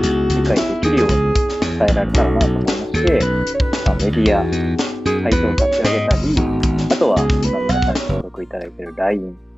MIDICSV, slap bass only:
0, 0, Header, 1, 2, 480
1, 0, Start_track
1, 0, Tempo, 527704
1, 33, Time_signature, 4, 2, 24, 8
1, 7465, End_track
2, 0, Start_track
2, 0, Title_t, "Slap bass"
2, 0, Program_c, 0, 36
2, 27, Note_on_c, 0, 37, 100
2, 221, Note_off_c, 0, 37, 0
2, 271, Note_on_c, 0, 37, 86
2, 463, Note_off_c, 0, 37, 0
2, 752, Note_on_c, 0, 39, 90
2, 944, Note_off_c, 0, 39, 0
2, 993, Note_on_c, 0, 37, 92
2, 1185, Note_off_c, 0, 37, 0
2, 1473, Note_on_c, 0, 40, 98
2, 1665, Note_off_c, 0, 40, 0
2, 1713, Note_on_c, 0, 33, 83
2, 1952, Note_off_c, 0, 33, 0
2, 1952, Note_on_c, 0, 35, 94
2, 2144, Note_off_c, 0, 35, 0
2, 2191, Note_on_c, 0, 35, 84
2, 2384, Note_off_c, 0, 35, 0
2, 2671, Note_on_c, 0, 39, 80
2, 2864, Note_off_c, 0, 39, 0
2, 2911, Note_on_c, 0, 35, 82
2, 3104, Note_off_c, 0, 35, 0
2, 3513, Note_on_c, 0, 30, 84
2, 3609, Note_off_c, 0, 30, 0
2, 3634, Note_on_c, 0, 37, 74
2, 3755, Note_off_c, 0, 37, 0
2, 3755, Note_on_c, 0, 39, 74
2, 3850, Note_off_c, 0, 39, 0
2, 3873, Note_on_c, 0, 40, 104
2, 4065, Note_off_c, 0, 40, 0
2, 4113, Note_on_c, 0, 40, 77
2, 4305, Note_off_c, 0, 40, 0
2, 4597, Note_on_c, 0, 42, 75
2, 4788, Note_off_c, 0, 42, 0
2, 4836, Note_on_c, 0, 40, 87
2, 5027, Note_off_c, 0, 40, 0
2, 5314, Note_on_c, 0, 44, 93
2, 5506, Note_off_c, 0, 44, 0
2, 5557, Note_on_c, 0, 30, 87
2, 5748, Note_off_c, 0, 30, 0
2, 5796, Note_on_c, 0, 32, 93
2, 5987, Note_off_c, 0, 32, 0
2, 6032, Note_on_c, 0, 32, 97
2, 6225, Note_off_c, 0, 32, 0
2, 6516, Note_on_c, 0, 37, 87
2, 6803, Note_off_c, 0, 37, 0
2, 6994, Note_on_c, 0, 35, 78
2, 7187, Note_off_c, 0, 35, 0
2, 7357, Note_on_c, 0, 30, 79
2, 7452, Note_off_c, 0, 30, 0
2, 7465, End_track
0, 0, End_of_file